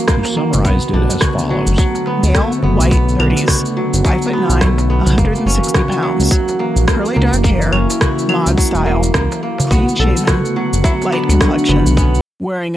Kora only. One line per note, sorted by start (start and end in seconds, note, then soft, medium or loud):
0.00 0.70 F#3 medium
0.00 0.41 C#4 medium
0.00 0.41 F#4 medium
0.08 0.36 A#3 medium
0.37 0.71 A#3 medium
0.65 2.07 B3 medium
0.94 2.62 D4 medium
1.22 2.68 F#4 medium
1.50 1.77 F#3 medium
1.79 3.75 F#3 medium
2.07 2.63 B3 medium
2.35 4.35 A3 medium
2.63 2.91 B3 medium
2.92 4.33 B3 medium
3.20 4.88 D4 medium
3.48 4.95 F#4 medium
3.77 4.04 F#3 medium
4.05 5.23 F#3 loud
4.33 4.89 B3 medium
4.61 5.24 A3 medium
4.90 5.24 B3 medium
5.18 6.59 A#3 medium
5.46 7.20 C#4 medium
5.74 7.20 F#4 medium
6.03 6.30 F#3 medium
6.31 8.28 F#3 medium
6.59 6.87 A#3 medium
6.87 7.16 A#3 medium
7.16 7.44 A#3 medium
7.44 8.85 A#3 medium
7.72 9.46 C#4 medium
8.01 9.48 F#4 medium
8.29 8.56 F#3 medium
8.57 9.76 F#3 medium
8.86 9.14 A#3 medium
9.14 9.42 A#3 medium
9.43 9.77 A#3 medium
9.71 11.12 B3 medium
9.99 11.31 A4 loud
10.28 11.74 F#4 medium
10.56 10.83 F#3 medium
10.84 12.21 F#3 loud
11.12 11.68 B3 medium
11.41 12.21 A3 medium
11.69 11.96 B3 medium
11.97 12.21 B3 medium